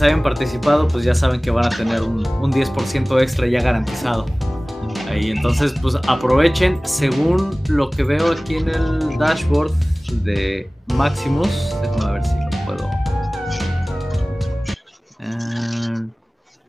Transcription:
0.09 fingered electric bass A#1, tine electric piano C4 D#4 F4 G#4, kick, closed hi-hat
0.36 tine electric piano C4 D#4 F4 G#4, closed hi-hat
0.49 fingered electric bass A#2
0.63 snare, closed hi-hat
0.76 fingered electric bass D#2
0.90 closed hi-hat
1.03 fingered electric bass D#2, closed hi-hat
1.17 kick, closed hi-hat
1.31 closed hi-hat
1.43 fingered electric bass F2, kick, closed hi-hat
1.70 snare, closed hi-hat
1.84 tine electric piano A#4 D#5
1.97 fingered electric bass F#1, tine electric piano G4 C5, closed hi-hat
2.11 tine electric piano F4 A#4
2.24 fingered electric bass G1, tine electric piano C4 D4 F4 A4, kick, closed hi-hat
2.51 tine electric piano C4 D4 F4 G4, closed hi-hat
2.65 fingered electric bass G2
2.79 snare, closed hi-hat
2.92 fingered electric bass G1
3.06 closed hi-hat
3.20 fingered electric bass G1, closed hi-hat
3.33 kick, closed hi-hat
3.60 fingered electric bass C2, kick, closed hi-hat
3.86 tine electric piano C4 D4 F4 A4, snare, closed hi-hat
4.14 fingered electric bass G#1, closed hi-hat
4.27 kick
4.41 fingered electric bass A1, tine electric piano B3 D4 E4 G4, kick, closed hi-hat
4.68 tine electric piano B3 D4 E4 G4, closed hi-hat
4.82 fingered electric bass A2
4.95 snare, closed hi-hat
5.09 fingered electric bass D2
5.22 closed hi-hat
5.36 fingered electric bass D2, closed hi-hat
5.49 kick, closed hi-hat
5.76 fingered electric bass E2, kick, closed hi-hat
6.03 tine electric piano B3 D4 E4 G4, snare, closed hi-hat
6.30 fingered electric bass D2, tine electric piano A3 C4 E4 G4, kick, closed hi-hat
6.57 kick, closed hi-hat
6.84 tine electric piano A3 C4 E4 F#4, closed hi-hat
6.91 tine electric piano G4
6.98 fingered electric bass D3
7.11 snare, closed hi-hat
7.25 fingered electric bass D2
7.38 closed hi-hat
7.52 fingered electric bass G1, closed hi-hat
7.65 kick, closed hi-hat
7.92 fingered electric bass G1, kick, closed hi-hat
8.19 tine electric piano A3 C4 E4 G4, snare, closed hi-hat
8.46 fingered electric bass A1, closed hi-hat
8.60 kick
8.73 fingered electric bass A#1, tine electric piano G#3 C4 D#4 F4, kick, closed hi-hat
9.00 tine electric piano G#3 C4 D#4 F4, closed hi-hat
9.14 fingered electric bass A#2
9.27 snare, closed hi-hat
9.41 fingered electric bass D#2
9.54 closed hi-hat
9.68 fingered electric bass D#2, closed hi-hat
9.82 kick, closed hi-hat
9.96 closed hi-hat
10.08 fingered electric bass F2, kick, closed hi-hat
10.36 kick, snare
10.90 fingered electric bass G1, tine electric piano A#3 C4 F4 A4, kick, closed hi-hat, crash
11.16 tine electric piano A#3 C4 F4 A4, closed hi-hat
11.31 fingered electric bass G1
11.44 fingered electric bass F1, soft synth lead D5, snare, closed hi-hat
11.71 fingered electric bass G1, tine electric piano A#3 C4 F4 A4, closed hi-hat
11.84 closed hi-hat
11.98 fingered electric bass C2, soft synth lead F5, kick, closed hi-hat
12.25 fingered electric bass D2, kick, closed hi-hat
12.52 fingered electric bass G2, soft synth lead G5, snare, closed hi-hat
12.78 fingered electric bass G1, closed hi-hat
12.92 fingered electric bass G1, kick
13.06 fingered electric bass G#1, tine electric piano B3 C#4 F#4 A#4, soft synth lead G#5, kick, closed hi-hat
13.33 tine electric piano B3 C#4 F#4 A#4, soft synth lead F#5, closed hi-hat
13.47 fingered electric bass G#1
13.60 fingered electric bass F1, snare, closed hi-hat
13.87 fingered electric bass F#1, tine electric piano B3 C#4 F#4 A#4, soft synth lead D#5, closed hi-hat
14.01 closed hi-hat
14.14 fingered electric bass G#1, soft synth lead C#5, kick, closed hi-hat
14.41 fingered electric bass A#1, kick, closed hi-hat
14.68 fingered electric bass G#2, snare, closed hi-hat

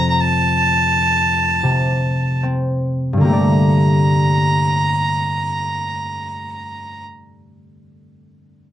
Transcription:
Already playing: harp F2 C3 A3 C4
0.10 fiddle A#5
0.20 fiddle A5
1.63 harp C3
2.43 harp C4
3.13 harp G2
3.17 harp D3 A#3
3.23 harp G4, fiddle A#5
3.29 harp A3 D5

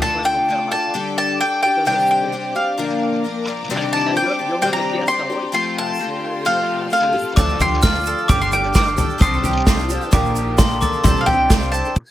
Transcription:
0.02 twelve-string acoustic guitar D3 A3 D4 F4 A4, string section A4 D5 F5 D6, mandolin A5
0.25 mandolin G5
0.49 twelve-string acoustic guitar A3 D4 F4 A4
0.71 twelve-string acoustic guitar D4 F4 A4, mandolin A5
0.94 twelve-string acoustic guitar G2 D3 G3 D4 G4 A4, string section A4 G5
1.18 mandolin A5
1.40 twelve-string acoustic guitar G3 D4 G4 A4, mandolin G5
1.63 twelve-string acoustic guitar G3 D4 G4 A4, mandolin G5
1.85 twelve-string acoustic guitar C3 D#3 G3 C4 D4 G4, string section C5 D5, mandolin G5
2.11 mandolin G5
2.32 twelve-string acoustic guitar G3 C4 D4 G4
2.55 twelve-string acoustic guitar G3 C4 D4 G4, mandolin F5
2.77 twelve-string acoustic guitar A#2 D3 F3 A#3 D4 A#4, string section A#4 D5 F5 D6
3.24 twelve-string acoustic guitar F3 A#3 D4 A#4
3.47 twelve-string acoustic guitar F3 A#3 D4 A#4
3.69 twelve-string acoustic guitar C3 D#3 G3 C4 D4 G4, string section C5 D5 G5
3.93 mandolin A5
4.16 twelve-string acoustic guitar G3 C4 D4 G4, mandolin G5
4.39 twelve-string acoustic guitar G3 C4 D4 G4
4.62 twelve-string acoustic guitar C3 D#3 G3 C4 D4 G4, mandolin G5
4.73 mandolin A#5
5.08 twelve-string acoustic guitar G3 C4 D4 G4, mandolin C6
5.30 twelve-string acoustic guitar G3 C4 D4 G4
5.52 twelve-string acoustic guitar F3 A3 C4 F4 G4, string section A4 F5 C6, mandolin C6
5.78 mandolin A5
5.99 twelve-string acoustic guitar A3 C4 F4 G4
6.45 twelve-string acoustic guitar F3 A3 C4 F4 G4, mandolin F5
6.90 twelve-string acoustic guitar A3 C4 F4 G4, mandolin F5
7.13 twelve-string acoustic guitar C4 F4 G4
7.36 upright bass D2, upright piano D2 D3 F3 A3 D4 A4 D5, twelve-string acoustic guitar D3 F3 D4 F4 A4, mandolin A4 A5, string section D5 A5, glockenspiel D6, kick, floor tom, shaker
7.49 shaker
7.60 upright bass D2, mandolin G4 C6, floor tom, shaker
7.82 twelve-string acoustic guitar F3 D4 F4 A4, mandolin F4, glockenspiel F6, kick, snare, shaker
7.95 shaker
8.06 mandolin A4, shaker
8.18 shaker
8.28 upright bass G1, upright piano G1 G2 G3 A3 D4 A4 D5, twelve-string acoustic guitar G2 D3 G3 D4 G4 A4, mandolin G4 D6, string section A4 G5, glockenspiel D6, kick, floor tom, shaker
8.40 mandolin C6, shaker
8.52 mandolin G4 D6, shaker
8.72 twelve-string acoustic guitar G3 D4 G4 A4, mandolin D6, kick, snare, shaker
8.87 shaker
8.96 twelve-string acoustic guitar G3 D4 G4 A4, mandolin A4, floor tom, shaker
9.10 shaker
9.18 upright bass C2, upright piano C2 C3 G3 D4 C5, twelve-string acoustic guitar C3 D#3 G3 C4 D4 G4, mandolin A4 C6, glockenspiel D#6, kick, floor tom, shaker
9.24 string section C5
9.33 shaker
9.44 upright bass C2, mandolin G4, floor tom, shaker
9.65 twelve-string acoustic guitar G3 C4 D4 G4, mandolin F4, kick, snare, shaker
9.78 shaker
9.89 twelve-string acoustic guitar G3 C4 D4 G4, mandolin A4, shaker
10.01 shaker
10.11 upright bass A#1, upright piano A#1 A#2 F3 A#3 D4 A#4 D5, twelve-string acoustic guitar A#2 D3 F3 A#3 D4 A#4, mandolin G4, string section A#4 D5 F5, glockenspiel D6, kick, floor tom, shaker
10.25 shaker
10.36 mandolin G4, shaker
10.57 twelve-string acoustic guitar F3 A#3 D4 A#4, glockenspiel C6, kick, snare, shaker
10.70 shaker
10.80 twelve-string acoustic guitar F3 A#3 D4 A#4, mandolin A4, glockenspiel D6, floor tom, shaker
10.93 shaker
11.03 upright bass C2, upright piano C2 C3 G3 D4 C5 D5, twelve-string acoustic guitar C3 D#3 G3 C4 D4 G4, mandolin A4 A5, string section C5 G5, glockenspiel C6, kick, floor tom, shaker
11.16 shaker
11.21 mandolin F5
11.26 upright bass C2, mandolin G4 G5, floor tom
11.50 twelve-string acoustic guitar C4 D4 G4, mandolin F4, kick, snare, shaker
11.62 shaker
11.72 mandolin A4 A5, shaker
11.85 shaker

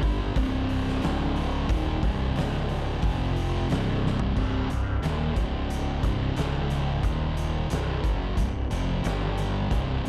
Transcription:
0.03 fingered electric bass G1, distorted electric guitar G2 D3 G3, kick, open hi-hat
0.36 fingered electric bass C1, distorted electric guitar C2 G2 C3, kick, open hi-hat
0.69 open hi-hat
0.88 snare
1.02 fingered electric bass C#1, distorted electric guitar C#2 G#2 C#3, snare, open hi-hat
1.36 open hi-hat
1.69 fingered electric bass D#1, distorted electric guitar D#2 A#2 D#3, kick, open hi-hat
2.03 fingered electric bass C1, distorted electric guitar C2 G2 C3, kick, open hi-hat
2.36 fingered electric bass C#1, distorted electric guitar C#2 G#2 C#3, snare, open hi-hat
2.69 open hi-hat
3.02 fingered electric bass F1, distorted electric guitar F2 C3 F3, kick, open hi-hat
3.36 open hi-hat
3.70 fingered electric bass C1, distorted electric guitar C2 G2 C3, snare, open hi-hat
4.06 snare
4.19 floor tom
4.35 fingered electric bass C1, distorted electric guitar C2 G2 C3, kick, crash
4.70 fingered electric bass C1, distorted electric guitar C2 G2, closed hi-hat
5.03 fingered electric bass D#1, distorted electric guitar D#2 A#2 D#3, snare, closed hi-hat
5.36 fingered electric bass C#1, distorted electric guitar C#2 G#2 C#3, kick, closed hi-hat
5.70 closed hi-hat
6.02 fingered electric bass C1, distorted electric guitar C2 G2 C3, kick, closed hi-hat
6.36 fingered electric bass C#1, distorted electric guitar C#2 G#2 C#3, snare, closed hi-hat
6.70 closed hi-hat
7.03 fingered electric bass D#1, distorted electric guitar D#2 A#2 D#3, kick, closed hi-hat
7.37 closed hi-hat
7.69 fingered electric bass C1, distorted electric guitar C2 G2 C3, snare, closed hi-hat
8.02 fingered electric bass F#1, distorted electric guitar F#2 C#3 F#3, kick, closed hi-hat
8.37 fingered electric bass C1, distorted electric guitar C2 G2, kick, closed hi-hat
8.71 fingered electric bass F1, distorted electric guitar F2 C3 F3, closed hi-hat
9.04 fingered electric bass G1, distorted electric guitar G2 D3 G3, snare, closed hi-hat
9.38 closed hi-hat
9.71 fingered electric bass C1, distorted electric guitar C2 G2 C3, kick, closed hi-hat
10.04 fingered electric bass C1, distorted electric guitar C2 G2, closed hi-hat

